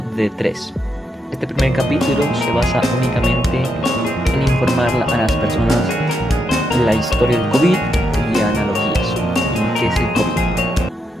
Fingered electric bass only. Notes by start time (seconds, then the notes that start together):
1.59 A#1
1.88 F2
2.10 C#2
2.31 A#2
2.53 F2
2.83 A#1
3.04 A#1
3.24 A#1
3.45 F2
3.75 D#2
3.96 A#2
4.16 F2
4.36 A#1
4.65 F2
4.87 G#1
5.06 D#2
5.29 D#2
5.59 A#1
5.79 F#2
6.00 D#3
6.20 A#1
6.50 D#2
6.71 D#2
6.91 D#2
7.12 A#1
7.42 G#2
7.62 D#3
7.82 A#1
8.02 D#2
8.32 A#1
8.53 C#2
8.73 G#2
8.96 A#1
9.23 F2
9.44 C#2
9.64 A#2
9.85 F2
10.16 A#1
10.36 A#1
10.56 A#1
10.77 F2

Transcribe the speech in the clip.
de tres. Este primer capítulo se basa únicamente en informar a las personas la historia del COVID y analogías y qué es el COVID.